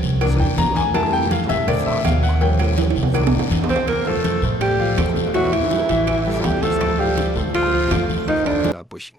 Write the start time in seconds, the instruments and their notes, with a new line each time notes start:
Already playing: grand piano F3 G3 C#4
0.02 upright bass C2, short guiro
0.21 grand piano E3 A#3 D4, cowbell, high conga, low agogo, long guiro, claves
0.39 upright bass E2, grand piano G5, high conga
0.58 upright bass F2, grand piano A#5, cowbell, high conga, low timbale, low agogo, short guiro
0.76 grand piano G#5, cowbell, high conga, short guiro
0.94 grand piano G3 A3 E4 A5, cowbell, high conga, low agogo, long guiro, claves
1.13 grand piano G5, high conga
1.31 grand piano F5, cowbell, high conga, low agogo, short guiro
1.49 upright bass A#1, grand piano E5, cowbell, high conga, low agogo, short guiro
1.67 grand piano D3 A3 C4 D5, cowbell, high conga, low conga, low agogo, long guiro, claves
1.86 grand piano E5, high conga
2.04 upright bass D#2, grand piano F5, cowbell, high conga, low timbale, low agogo, short guiro, claves
2.23 grand piano F#5, high conga, short guiro
2.41 grand piano F3 G3 C#4 G5, cowbell, high conga, low agogo, long guiro
2.59 cowbell, high conga, low agogo, claves
2.78 cowbell, high conga, high timbale, short guiro
2.90 high timbale
2.95 upright bass C2, short guiro
3.03 low timbale
3.14 grand piano E3 A#3 D4, cowbell, high conga, low agogo, long guiro, claves
3.27 low timbale
3.32 upright bass E2, high conga
3.39 low timbale
3.50 upright bass F2, cowbell, high conga, low agogo, short guiro
3.64 low timbale
3.69 tenor saxophone C4, alto saxophone C5, cowbell, high conga, short guiro
3.76 low timbale
3.87 tenor saxophone A#3, alto saxophone A#4, high bongo, high conga, high timbale, long guiro, claves
4.05 grand piano F3 F4 F5, tenor saxophone A3, alto saxophone A4, high conga
4.24 high bongo, high conga, high timbale, low timbale, short guiro
4.42 upright bass A2, grand piano A3 A4 C5, high conga, short guiro
4.61 tenor saxophone G3, alto saxophone G4, high bongo, high conga, high timbale, long guiro, claves
4.79 grand piano F3 F4 F5, high conga
4.97 upright bass E2, grand piano A3 A4 C5, high bongo, low bongo, high conga, high timbale, low timbale, short guiro, claves
5.16 high conga, short guiro
5.34 grand piano E3 E4 E5, tenor saxophone F#3, alto saxophone F#4, high bongo, high conga, high timbale, long guiro
5.52 tenor saxophone E3, alto saxophone E4, high bongo, high conga, high timbale, claves
5.71 grand piano G3 G4 B4, high bongo, high conga, low timbale, short guiro
5.89 upright bass A1, grand piano E3 E4 E5, high bongo, high conga, high timbale, short guiro
6.07 high bongo, high timbale, long guiro, claves
6.26 grand piano G3 G4 A4, high bongo, high conga
6.40 upright bass D2, tenor saxophone F3 G3, alto saxophone F4, high bongo, low bongo, high conga, high timbale, low timbale
6.44 alto saxophone G4, short guiro
6.62 grand piano F3 F4 F5, tenor saxophone A3, alto saxophone A4, high conga, high timbale, short guiro
6.80 high bongo, high conga, high timbale, long guiro, claves
6.99 grand piano F3 F4 F5, tenor saxophone G3, alto saxophone G4, high conga
7.17 high bongo, high conga, high timbale, low timbale, short guiro
7.36 upright bass D2, grand piano A3 A4 C5, high conga, short guiro
7.54 tenor saxophone F3, alto saxophone F4, high bongo, high conga, high timbale, long guiro, claves
7.73 grand piano F3 F4 F5, high conga
7.90 upright bass F2, grand piano A3 A4 C5, high bongo, low bongo, high conga, high timbale, low timbale, short guiro, claves
8.09 high conga, short guiro
8.27 tenor saxophone D#3, grand piano F3 F4 F5, alto saxophone D#4, high bongo, high conga, high timbale, long guiro
8.46 tenor saxophone D3, alto saxophone D4, high bongo, high conga, high timbale, claves
8.64 grand piano G#3 G#4 C5, high bongo, high conga, low timbale, short guiro